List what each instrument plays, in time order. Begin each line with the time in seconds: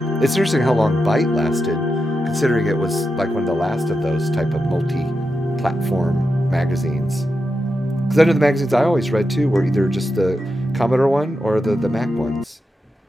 Already playing: ambient pad D#3 A#3 F4 G4, synth texture G6
4.14 ambient pad C3
4.55 ambient pad G3
8.72 kalimba F4
9.56 kalimba D4
10.82 ambient pad D#3
11.05 ambient pad A#3
11.46 ambient pad F4
11.64 kalimba A#3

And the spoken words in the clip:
it's interesting how long Byte lasted, considering it was like one of the last of those type of multi-platform magazines. Because I know the magazines I always read too were either just the Commodore one or the the Mac ones.